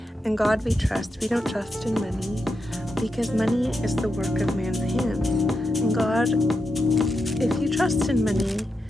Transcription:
0.45 analog synth pad A#3 D#4 F#4 C#5 F5, kick, cabasa
0.60 cabasa
0.70 cabasa
0.85 cabasa
0.95 kick, cabasa
1.11 cabasa
1.21 cabasa
1.36 cabasa
1.46 kick, cabasa
1.61 cabasa
1.72 cabasa
1.87 cabasa
1.96 kick, cabasa
2.12 cabasa
2.22 cabasa
2.37 cabasa
2.47 kick, cabasa
2.62 cabasa
2.73 cabasa
2.87 cabasa
2.97 kick, cabasa
3.13 cabasa
3.23 cabasa
3.38 cabasa
3.48 kick, cabasa
3.63 cabasa
3.73 cabasa
3.88 cabasa
3.98 kick, cabasa
4.13 cabasa
4.23 cabasa
4.38 cabasa
4.48 kick, cabasa
4.64 cabasa
4.74 cabasa
4.89 cabasa
4.99 kick, cabasa
5.14 cabasa
5.24 cabasa
5.39 cabasa
5.49 kick, cabasa
5.65 cabasa
5.75 cabasa
5.90 cabasa
6.00 kick, cabasa
6.15 cabasa
6.26 cabasa
6.40 cabasa
6.50 kick, cabasa
6.66 cabasa
6.76 cabasa
6.91 cabasa
7.01 kick, cabasa
7.16 cabasa
7.26 cabasa
7.41 cabasa
7.51 kick, cabasa
7.66 cabasa
7.77 cabasa
7.92 cabasa
8.01 kick, cabasa
8.17 cabasa
8.27 cabasa

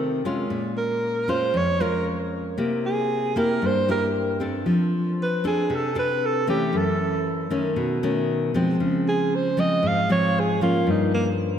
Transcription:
Already playing: nylon-string guitar C3 D#3 A3 C4
0.25 nylon-string guitar G#3 C#4 F4
0.50 nylon-string guitar A#2
0.77 alto saxophone A#4
1.28 nylon-string guitar G#3 C#4 F4, alto saxophone C5
1.54 nylon-string guitar F2, alto saxophone C#5
1.80 nylon-string guitar G#3 C#4 F4, alto saxophone A#4
2.58 nylon-string guitar C3 A#3 E4
2.86 alto saxophone G#4
3.36 nylon-string guitar A#3 E4 G4, alto saxophone A#4
3.62 nylon-string guitar G2
3.66 alto saxophone C5
3.89 nylon-string guitar A#3 E4 G4, alto saxophone A#4
4.40 nylon-string guitar C4 D4 A4
4.66 nylon-string guitar F3
5.23 alto saxophone B4
5.44 nylon-string guitar C4 D4 A4, alto saxophone G#4
5.70 nylon-string guitar C3
5.75 alto saxophone A4
5.95 nylon-string guitar C4 D4 A4, alto saxophone B4
6.26 alto saxophone A4
6.47 nylon-string guitar E3 A3 C#4, alto saxophone G4
6.73 nylon-string guitar F#2
6.77 alto saxophone A4
7.50 nylon-string guitar D#3 A3 C#4
7.76 nylon-string guitar B2
8.03 nylon-string guitar D#3 A3 C#4
8.54 nylon-string guitar F3 G#3 C4
8.80 nylon-string guitar C#3
9.08 alto saxophone G#4
9.35 alto saxophone C5
9.57 nylon-string guitar F3 G#3 C4, alto saxophone D#5
9.83 nylon-string guitar G#2
9.87 alto saxophone F5
10.09 nylon-string guitar F3 G#3 C4, alto saxophone C#5
10.40 alto saxophone G#4
10.61 nylon-string guitar F3 A#3 C#4, alto saxophone F4
10.87 nylon-string guitar G2, alto saxophone D#4
11.14 alto saxophone A#3

